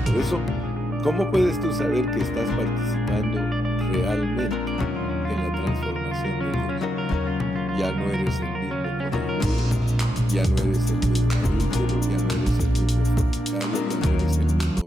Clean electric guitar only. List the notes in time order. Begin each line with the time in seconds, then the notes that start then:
0.06 A#4
0.19 D4
0.34 G#4
0.48 D4
0.63 G#4
0.76 G#4
0.92 D5
1.05 F4
1.21 D5
1.34 D5
1.50 G#4
1.63 D5
1.79 D4
1.92 G#4
2.08 D4
2.21 A#4
2.37 D5
2.49 D4
2.65 G#4
2.78 D4
2.94 G#4
3.07 G#4
3.23 D5
3.36 F4
3.52 D5
3.65 D5
3.81 G#4
3.94 D5
4.10 D4
4.23 G#4
4.39 D4
4.52 A#4
4.67 D5
4.80 C#4
4.96 F4
5.09 C#4
5.25 F4
5.38 F4
5.54 A#4
5.67 D#4
5.82 A#4
5.96 A#4
6.11 F4
6.24 A#4
6.41 C#4
6.54 F4
6.69 C#4
6.83 F#4
6.98 A#4
7.11 C#4
7.27 F4
7.40 C#4
7.56 F4
7.69 F4
7.85 A#4
7.98 D#4
8.14 A#4
8.26 A#4
8.42 F4
8.55 A#4
8.71 C#4
8.84 F4
9.00 C#4
9.13 F#4
9.29 A#4